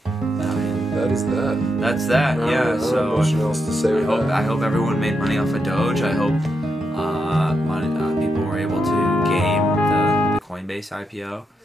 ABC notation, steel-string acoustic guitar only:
X:1
M:6/8
L:1/16
Q:3/8=58
K:Ab
V:1 name="Steel-string acoustic guitar"
A,, C E A, A E A,, C E A, A E | E, B, E B, G E E, B, E B, G E | D, A, D F, A D D, A, D F, A D | E, B, E B, G E E, B, E B, G E |
A,, E C E C E A,, E C E C E |]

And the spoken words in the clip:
I mean, that is that. that's that. I yeah. So much else to say I hope that. I hope everyone made money off of Doge. I hope uh, money, uh, people were able to game the the Coinbase IPO.